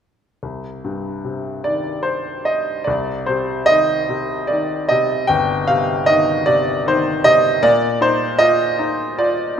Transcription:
0.43 C2
0.84 G2
1.24 C3
1.64 D#3 D5
2.03 C5
2.45 D#5
2.84 C2 D5
3.26 C3 C5
3.66 D#3 D#5
4.09 C3
4.47 D#3 D5
4.89 C3 D#5
5.27 G1 G5
5.67 C3 F5
6.06 D#3 D#5
6.46 C3 D5
6.86 D#3 C5
7.24 C3 D#5
7.63 A#2 D5
8.01 D#4 C5
8.39 F4 D#5
8.79 D#4
9.19 F4 D5

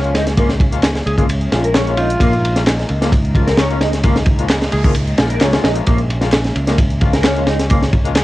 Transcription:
Already playing: C#2 G#3 A#3 C#4
0.04 F3 G#3 A#3 C#4 F4, closed hi-hat
0.14 D#4, snare, ride
0.27 snare, closed hi-hat
0.37 F3 G#3 A#3 C#4 F4, kick, closed hi-hat, ride
0.49 snare, closed hi-hat
0.60 kick, ride
0.72 F3 G#3 A#3 C#4 F4, closed hi-hat
0.83 snare, clap, closed hi-hat, ride
0.95 snare, closed hi-hat
1.06 C#2 G#4, ride
1.18 F3 G#3 A#3 C#4 F4 G#4, kick, closed hi-hat
1.29 closed hi-hat, ride
1.41 closed hi-hat
1.52 A#1 F3 G#3 A#3 C#4 F4, snare, ride
1.64 A#4, closed hi-hat
1.74 C#4, snare, clap, closed hi-hat, ride
1.87 F3 G#3 A#3 C#4 F4, closed hi-hat
1.97 D#4 F4, ride
2.10 closed hi-hat
2.20 A#1 F3 G#3 A#3 C#4 D#4 F4, kick, closed hi-hat, ride
2.33 closed hi-hat
2.45 ride
2.56 F3 G#3 A#3 C#4 F4, snare, closed hi-hat
2.67 snare, clap, closed hi-hat, ride
2.79 snare, closed hi-hat
2.89 C#2, ride
3.01 F3 G#3 A#3 C#4 F4, snare, closed hi-hat
3.12 kick, closed hi-hat, ride
3.25 closed hi-hat
3.35 F3 G#3 A#3 C#4 F4, kick, ride
3.47 A#4, snare, closed hi-hat
3.58 C#4, snare, clap, closed hi-hat, ride
3.70 F3 G#3 A#3 C#4 F4, closed hi-hat
3.81 D#4, snare, ride
3.93 snare, closed hi-hat
4.03 F3 G#3 A#3 C#4 F4, kick, closed hi-hat, ride, noise sweep
4.16 snare, closed hi-hat
4.26 kick, ride
4.39 F3 G#3 A#3 C#4 F4, closed hi-hat
4.49 snare, clap, closed hi-hat, ride
4.62 snare, closed hi-hat
4.72 C#2 G#4, ride
4.84 F3 G#3 A#3 C#4 F4 G#4, kick, closed hi-hat
4.94 closed hi-hat, ride
5.07 closed hi-hat
5.18 A#1 F4, snare, ride
5.30 A#4, closed hi-hat
5.41 C#2 F3 G#3 A#3 C#4 F4, snare, clap, closed hi-hat, ride
5.53 F3 G#3 A#3 C#4 F4, snare, closed hi-hat, ride
5.64 A#1 D#4, snare, ride
5.76 F3 G#3 A#3 C#4 F4, closed hi-hat
5.87 A#1 F3 G#3 A#3 C#4 F4, kick, closed hi-hat, ride
5.98 closed hi-hat
6.10 ride
6.21 F3 G#3 A#3 C#4 F4, snare, closed hi-hat
6.33 snare, clap, closed hi-hat, ride
6.45 snare, closed hi-hat
6.56 C#2, ride
6.67 F3 G#3 A#3 C#4 F4, snare, closed hi-hat
6.78 kick, closed hi-hat, ride
6.91 closed hi-hat
7.01 F3 G#3 A#3 C#4 F4, kick, ride
7.13 A#4, snare, closed hi-hat
7.24 C#4, snare, clap, closed hi-hat, ride
7.36 F3 G#3 A#3 C#4 F4, closed hi-hat
7.47 D#4, snare, ride
7.60 snare, closed hi-hat
7.70 F3 G#3 A#3 C#4 F4, kick, closed hi-hat, ride
7.82 snare, closed hi-hat
7.93 kick, ride
8.05 F3 G#3 A#3 C#4 F4, closed hi-hat
8.15 snare, clap, closed hi-hat, ride

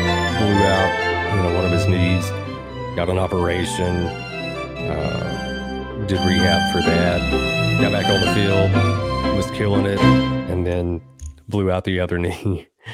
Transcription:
Already playing: F2 F4
0.07 B3 B4 A5 A6
0.18 D4 D5
0.30 B3 B4 G5 G6
0.41 D4 D5
0.53 E2 E4 A4 C5 A5 A6
0.64 C4 E5
0.76 E4 C5 G5 G6
0.88 C4 E5
1.00 F2 F4 A4 F5 F6
1.12 D4 F4
1.24 F4 A4 D5 D6
1.36 D4 F4
1.48 G2 E4 G4 C5 E5 E6
1.60 C4 E5
1.73 E4 C5
1.85 C4 E5
1.97 E3 B3 B4 E5 E6
2.09 D4 D5
2.21 D3 B3 B4 D5 D6
2.33 D4 D5
2.46 C2 C3 C4 G4 C5 C6
2.58 E4 C5
2.69 B2 C4 G4 B4 B5
2.81 E4 C5
2.93 C3 C4 F#4 C5 C6
3.04 D4 A4
3.15 D3 C4 F#4 D5 D6
3.27 D4 A4
3.38 B1 G3 B3 G4 G5 G6
3.50 D4 B4
3.62 A3 B3 G4 A5 A6
3.73 D4 B4
3.85 G3 B3 G4 G5 G6
3.96 D4 B4
4.08 F3 B3 G4 F5 F6
4.19 D4 B4
4.30 C2 E3 E4 G4 E5 E6
4.41 C4 E4
4.54 D3 E4 G4 D5 D6
4.66 C4 E4
4.77 B1 E3 B3 G#4 E5 E6
4.89 D4 F4
5.00 F3 B3 G#4 F5 F6
5.12 D4 F4
5.23 C2 G3 C4 G4 G5 G6
5.35 E4 C5
5.47 C4 G4
5.58 E4 C5
5.69 C4 G4
5.80 E4 C5
5.92 C4 G4
6.03 E4 C5
6.15 G1 G3 G5 G6
6.38 B3 G4
6.62 D2
6.83 F3 B3 G4 F5 F6
7.08 C2 E3 E5 E6
7.32 C4 G4
7.56 A#1
7.78 C4 G4
8.01 A1 G3 G5 G6
8.25 F3 C4 F4 F5 F6
8.48 G1 E3 E5 E6
8.72 D3 B3 F4 D5 D6
8.98 C2 C3 C5 C6
9.23 C4 E4
9.49 G1
9.74 C4 E4
9.98 C2 C4 E4 C5 C6

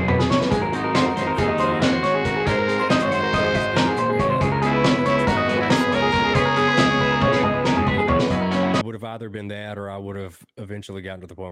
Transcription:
Already playing: B1 F#3 D#4 F#4 A#4
0.08 B2 B4, mid tom
0.19 G#4, snare
0.29 B1 A#2 C#5, snare
0.40 B4, snare
0.50 G#1 G#2 G#4, kick, closed hi-hat
0.62 A#4
0.72 C4 D#4 F#4, closed hi-hat
0.84 A#4
0.95 F#4 C5, snare, closed hi-hat
1.06 A#4
1.15 G#1 D#4 C5, snare, closed hi-hat
1.27 A#4
1.35 D#2 D#3 D#4 G#4, kick, closed hi-hat
1.48 D#5
1.59 G#3 C5, closed hi-hat
1.70 F#4
1.80 C4 F#4 A#4, snare, closed hi-hat
1.93 C5
2.02 G#1 C4 C#5, snare, closed hi-hat
2.14 G#4
2.23 G#1 G#2 A#4, kick, closed hi-hat
2.36 G#4
2.44 G#2 A#4 C5, kick, closed hi-hat
2.58 A#4
2.67 C4 G#4, closed hi-hat
2.80 C5
2.89 G#1 D#4 C5 D#5, snare, closed hi-hat
3.00 F#4 C#5
3.11 F#4 C5, closed hi-hat
3.23 A#4
3.32 G#2 D#3 D#5, kick, closed hi-hat
3.44 C5
3.54 G#1 G#3 D#5, kick, closed hi-hat
3.66 C5
3.75 G#2 A#4, snare, closed hi-hat
3.88 G#4
3.97 A#2 C5, closed hi-hat
4.10 G#4
4.19 G#1 C3 C#5, kick, closed hi-hat
4.30 C5
4.41 C#2 C#3 G#4, kick, closed hi-hat
4.52 A#4
4.62 B3 G#4, closed hi-hat
4.66 E4
4.73 B4
4.84 B3 C#5, snare, closed hi-hat
4.95 B4
5.06 C#2 B3 E4 C#5, closed hi-hat
5.16 B4
5.27 G#1 G#2 F#4 A#4, kick, closed hi-hat
5.37 D#5
5.48 G#3 B4, closed hi-hat
5.58 E4 F#4
5.70 B3 G#4 A#4, snare, closed hi-hat
5.81 B4
5.91 C#2 G#4 A#4 C#5, closed hi-hat
6.02 G#4
6.12 C#2 C#3 A#4, kick, closed hi-hat
6.24 G#4
6.34 C#3 G#4 B4, kick, closed hi-hat
6.45 A#4
6.56 B3 G#4, closed hi-hat
6.68 B4
6.77 C#2 E4 D#5, snare, closed hi-hat
6.90 C#5
7.00 E4 B4, kick
7.11 A#4
7.21 G#2 C#3 C#5, kick, high tom
7.32 B4, snare
7.43 C#2 G#3 D#5, mid tom
7.54 B4
7.65 B3 A#4, snare
7.75 G#4, mid tom
7.87 G#4 B4, kick
7.98 G#4 B4
8.08 E2 C#3 C#5, floor tom
8.19 B4, snare
8.30 F#2 F#3 B3 E4 D#5, kick, closed hi-hat
8.41 C#4 A#4
8.52 C#3 E3 A#3 C#4 C#5, snare, closed hi-hat
8.63 F#5
8.73 C#3 E3 A#3 C#4 D#5, snare, closed hi-hat

